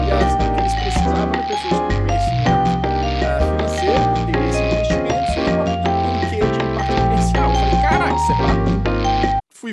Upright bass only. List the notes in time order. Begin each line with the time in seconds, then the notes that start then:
Already playing: C2
0.39 A1
0.96 D2
1.89 G1
2.27 B1
2.46 C2
3.40 D#2
3.96 A#1
4.90 D#2
5.28 D#2
5.47 F2
6.41 C2
6.97 A#1
7.91 D#2
8.29 A#1
8.47 G#1